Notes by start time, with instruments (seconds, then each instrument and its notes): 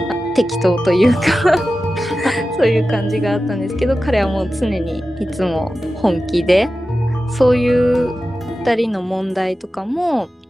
Already playing: kettle gongs A#4
0.00 bronze metallophone F4 F5
0.11 bronze metallophone A5, kendang slap
0.24 bronze metallophone F5
0.38 bronze metallophone A5, kendang slap
0.51 kettle gongs A#2, bronze metallophone A#4 A#5
0.64 bronze metallophone A5
0.78 bronze metallophone D6
0.90 bronze metallophone A#5
1.03 kettle gongs D#4, bronze metallophone D5 D6, kendang high, kendang low
1.17 bronze metallophone D#6, kendang slap
1.30 bronze metallophone F6, kendang low
1.44 bronze metallophone D6, kendang slap
1.57 bronze metallophone A#4 A#5, kettle gongs A#4, kendang high, kendang low
1.71 bronze metallophone A5, kendang slap
1.84 bronze metallophone A#5, kendang low
1.98 bronze metallophone A5, kendang slap
2.10 kettle gongs D#4, bronze metallophone A#4 A#5, kendang high
2.24 bronze metallophone F5, kendang slap
2.37 bronze metallophone A5, kendang high
2.50 bronze metallophone F5, kendang slap
2.63 kettle gongs A#2, bronze metallophone D#4 D#5
2.76 bronze metallophone F5, kendang slap
2.90 bronze metallophone D5
3.17 bronze metallophone D4, kettle gongs D#4
3.70 bronze metallophone A#3 A#4, kettle gongs A#4, kendang low
3.75 kettle gongs D2
3.83 bronze metallophone D5, kendang slap
3.96 bronze metallophone D#5, kendang low
4.10 bronze metallophone D5, kendang slap
4.23 bronze metallophone D#4 D#5, kettle gongs D#4, kendang high
4.36 bronze metallophone D5, kendang slap
4.50 bronze metallophone A#4
4.63 bronze metallophone D5, kendang slap
4.75 bronze metallophone D#4 D#5
4.90 bronze metallophone F5
5.02 bronze metallophone D5
5.16 bronze metallophone D#5
5.28 bronze metallophone D4 D5, kettle gongs D#4, kendang high, kendang low
5.41 bronze metallophone A#4, kendang slap
5.56 bronze metallophone A4, kendang high, kendang low
5.69 bronze metallophone D5, kendang slap
5.82 kettle gongs D#4, bronze metallophone D#4 D#5, kendang high, kendang low
5.95 bronze metallophone D5, kendang slap
6.09 bronze metallophone F5, kendang low
6.22 bronze metallophone D#5, kendang slap
6.35 kettle gongs D#4, bronze metallophone F4 F5, kendang high
6.48 bronze metallophone A5, kendang slap
6.62 bronze metallophone F5, kendang high
6.75 bronze metallophone A5, kendang slap
6.88 kettle gongs A#2, bronze metallophone A#4 A#5
7.01 bronze metallophone A5
7.15 bronze metallophone D6
7.29 bronze metallophone A#5
7.41 kettle gongs D#4, bronze metallophone D5 D6, kendang low
7.55 bronze metallophone D#6, kendang slap
7.68 bronze metallophone F6, kendang high, kendang low
7.80 bronze metallophone D6, kendang slap
7.94 bronze metallophone A#4 A#5, kettle gongs A#4, kendang low
8.08 bronze metallophone A5, kendang slap
8.21 bronze metallophone F5, kendang low
8.34 bronze metallophone A5, kendang slap
8.48 kettle gongs D#4, bronze metallophone F4 F5, kendang high
8.61 bronze metallophone A5, kendang slap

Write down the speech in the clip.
適当というかそういう感じがあったんですけど彼はもう常にいつも本気でそういう 2人の問題とかも